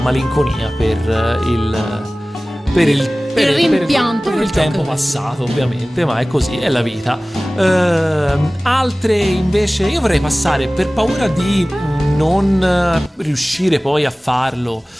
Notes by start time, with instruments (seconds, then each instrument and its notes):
Already playing: tine electric piano C#2, grand piano C#4 G4 B5, clean electric guitar A4
0.16 clean electric guitar A2 G3 B3 C#4, closed hi-hat
0.22 clean electric guitar C5
0.49 kick, closed hi-hat
0.54 clean electric guitar A4
0.79 tine electric piano E2, clean electric guitar E3 G#3 D4 F#4, grand piano D4 F#4 G#5, kick, closed hi-hat
1.12 clean electric guitar G#4, closed hi-hat
1.43 closed hi-hat
1.73 tine electric piano G#2, clean electric guitar G#3 D4 F#4, snare, closed hi-hat
2.05 closed hi-hat
2.35 clean electric guitar G#3 D4 F#4, closed hi-hat
2.65 clean electric guitar A2 G3 B3 C#4, tine electric piano A2, grand piano C#4 G4, kick, crash
2.70 grand piano B5
2.98 electric slide guitar C5, ride
3.30 ride
3.61 tine electric piano E3, clean electric guitar G3 B3 C#4, electric slide guitar C5, snare, ride
3.91 clean electric guitar A2 G3 B3 C#4, electric slide guitar A4, ride
4.23 electric slide guitar A4, ride
4.53 clean electric guitar A2 G3 B3 C#4, tine electric piano C#3, kick, snare, ride
4.85 ride
5.16 ride
5.47 tine electric piano B2, clean electric guitar G3 B3 C#4, snare, ride
5.79 ride
6.10 clean electric guitar G3 B3 C#4, ride
6.39 tine electric piano A2, clean electric guitar D3 C4 E4 F#4, grand piano E4 F#4, kick, ride
6.43 grand piano C5
6.72 ride
7.03 ride
7.34 tine electric piano G2, clean electric guitar C4 E4 F#4, snare, ride
7.65 clean electric guitar D3 C4 E4 F#4, ride
7.97 ride
8.28 tine electric piano F#2, clean electric guitar D3 C4 E4 F#4, kick, snare, ride
8.59 ride
8.90 ride
9.21 tine electric piano D2, clean electric guitar C4 E4 F#4, snare, ride
9.52 ride
9.84 clean electric guitar C4 E4 F#4, ride
10.11 tine electric piano C#2, clean electric guitar A2 G3 B3, grand piano C#4 G4 B5, kick, ride
10.15 clean electric guitar C#4
10.46 electric slide guitar C5, ride
10.76 ride
11.07 tine electric piano B1, clean electric guitar G3 B3 C#4, electric slide guitar C5, snare, ride
11.37 clean electric guitar A2 G3 B3 C#4, electric slide guitar A4, ride
11.70 electric slide guitar A4, ride
12.00 tine electric piano C#2, clean electric guitar A2 G3 B3 C#4, kick, snare, ride
12.31 ride
12.63 ride
12.93 tine electric piano D2, clean electric guitar G3 B3 C#4, snare, ride